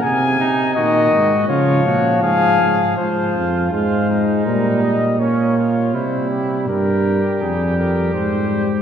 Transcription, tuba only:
X:1
M:4/4
L:1/8
Q:1/4=81
K:Db
V:1 name="Tuba" clef=bass
C, C, B,, A,, D, B,, A,, A,, | [K:Fm] A,, F,, A,,2 B,,4 | C,2 G,,2 F,,2 A,,2 |]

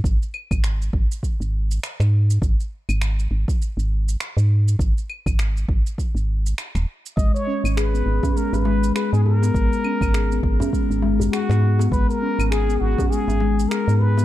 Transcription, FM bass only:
X:1
M:4/4
L:1/16
Q:"Swing 16ths" 1/4=101
K:G#m
V:1 name="FM bass" clef=bass
G,,, z2 G,,,3 G,,, z2 G,,,3 z G,,3 | G,,, z2 G,,,3 G,,, z2 G,,,3 z G,,3 | G,,, z2 G,,,3 G,,, z2 G,,,3 z D,,, z2 | G,,, z2 G,,,3 G,,, z2 G,,,3 z G,,3 |
G,,, z2 G,,,3 G,,, z2 G,,,3 z G,,3 | G,,, z2 G,,,3 G,,, z2 G,,,3 z G,,3 |]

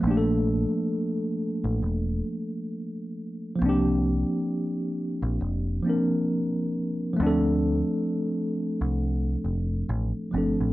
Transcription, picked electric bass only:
X:1
M:4/4
L:1/16
Q:"Swing 16ths" 1/4=67
K:Dm
V:1 name="Picked electric bass" clef=bass
B,,,3 z4 A,,, E,,,2 z6 | C,,3 z4 B,,, F,,,2 z6 | D,,3 z4 C,,3 F,,,2 A,,, z G,,, A,,, |]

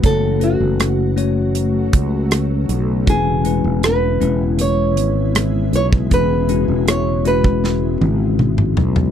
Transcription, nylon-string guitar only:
X:1
M:4/4
L:1/8
Q:1/4=79
K:C#phr
V:1 name="Nylon-string guitar"
A F4 z3 | G2 B2 c3 c | B2 c B4 z |]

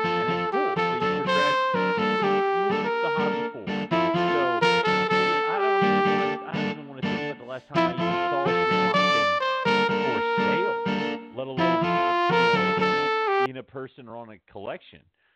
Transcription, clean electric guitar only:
X:1
M:4/4
L:1/16
Q:"Swing 16ths" 1/4=125
K:Gdor
V:1 name="Clean electric guitar"
[F,CFA] z [F,CFA] z3 [F,CFA] z [^F,CDA] z [F,CA] [CDA] z2 [F,CD] z | [G,B,D] z [G,B,DA] z3 [G,B,DA] z3 [G,B,DA] [B,DA] z2 [G,B,DA] z | [F,CFA] z [F,CFA] [CFA] z2 [F,CFA] z [^F,CDA] z [F,CDA] [CDA] z4 | [G,B,D] z [G,B,DA] [B,DA] z2 [G,B,DA] z3 [G,B,DA] [DA] z4 |
[F,CF] z [F,CA] [CFA] z2 [F,CFA] z [^F,CDA] z [F,CDA] [CDA] z4 | [G,B,DA] z [G,B,DA] [B,DA] z2 [G,B,DA] z3 [G,B,DA] [B,DA] z4 | [F,CF] z [F,FA] [CFA] z2 [F,CFA] z [^F,CDA] z [F,CDA] [CDA] z4 |]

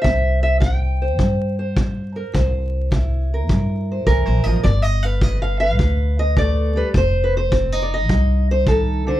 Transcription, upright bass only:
X:1
M:4/4
L:1/16
Q:"Swing" 1/4=104
K:Gdor
V:1 name="Upright bass" clef=bass
C,,8 G,,8 | C,,8 G,,4 C,, B,,, A,,, G,,, | G,,,8 D,,8 | F,,,8 C,,8 |]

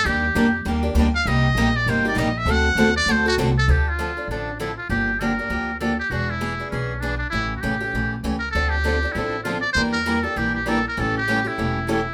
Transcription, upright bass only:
X:1
M:4/4
L:1/8
Q:"Swing" 1/4=198
K:Dphr
V:1 name="Upright bass" clef=bass
E,,2 F,,2 E,,2 D,,2 | C,,2 B,,,2 G,,,2 B,,,2 | D,,2 E,,2 D,,2 C,,2 | [K:Dm] D,,4 A,,,4 |
G,,,4 D,,4 | E,,,4 =B,,,4 | A,,,2 A,,,2 B,,,2 ^C,,2 | D,,4 A,,,4 |
E,,4 B,,,4 | A,,,4 E,,,4 |]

